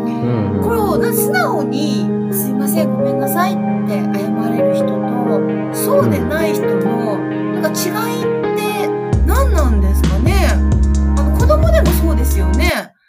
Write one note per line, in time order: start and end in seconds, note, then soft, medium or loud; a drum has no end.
0.00 9.09 C3 medium
0.00 9.09 G#3 medium
0.00 1.82 A#3 medium
0.00 0.93 A#3 medium
0.00 1.82 D#4 medium
0.00 1.84 G#4 medium
0.00 0.25 A#4 medium
0.00 0.94 G5 medium
0.26 1.16 A#4 medium
0.49 1.85 G#4 medium
0.94 1.85 A#3 medium
0.94 1.16 A#4 medium
1.17 1.81 G#4 medium
1.17 1.85 A#4 medium
1.39 1.85 G5 medium
1.85 9.09 F3 medium
1.85 2.75 G#3 medium
1.85 9.09 D#4 medium
1.85 5.45 G5 medium
2.09 2.98 G#4 medium
2.31 3.67 G4 medium
2.77 3.66 G#3 medium
2.77 2.98 C5 medium
2.98 3.89 G#4 medium
2.98 3.20 C#5 medium
3.22 4.58 G5 medium
3.68 4.57 G#3 medium
3.90 4.80 G#4 medium
4.13 5.49 G4 medium
4.58 5.48 G#3 medium
4.58 4.80 C#5 medium
4.80 5.71 G#4 medium
4.80 5.23 C5 medium
5.03 6.40 G5 medium
5.26 5.48 A#4 medium
5.49 6.39 G#3 medium
5.49 9.09 F4 medium
5.72 6.62 G#4 medium
5.95 7.31 G4 medium
6.40 7.30 G#3 medium
6.40 6.62 G#4 medium
6.63 7.52 G#4 medium
6.63 6.84 A#4 medium
6.86 8.22 G5 medium
7.31 8.21 G#3 medium
7.54 8.43 G#4 medium
7.76 9.13 F4 medium
8.22 9.13 G#3 medium
8.22 8.44 A#4 medium
8.43 9.08 G#4 medium
8.43 9.13 G#4 medium
8.68 9.13 G5 medium
9.13 10.22 C#2 loud
9.13 12.70 C#3 medium
9.13 12.70 G#3 medium
9.13 12.70 C4 medium
9.13 12.70 D#4 medium
9.13 12.70 F4 medium
9.13 kick loud
9.13 closed hi-hat medium
9.35 closed hi-hat medium
9.58 closed hi-hat medium
10.04 snare loud
10.04 closed hi-hat medium
10.26 10.70 C#2 loud
10.26 kick medium
10.49 closed hi-hat medium
10.72 11.37 C#2 loud
10.72 kick loud
10.72 closed hi-hat medium
10.83 closed hi-hat medium
10.95 closed hi-hat medium
11.17 closed hi-hat medium
11.40 11.62 C#2 loud
11.40 closed hi-hat medium
11.63 12.70 C#2 loud
11.63 kick medium
11.85 snare loud
11.85 closed hi-hat medium
12.31 closed hi-hat medium
12.54 closed hi-hat medium
12.65 closed hi-hat medium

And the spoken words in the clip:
うんうんうん。これをな素直に、すいません、ごめんなさいって謝れる人と、そうでない人の、なんか違いって何なんですかね？あの、子供でもそうですよね。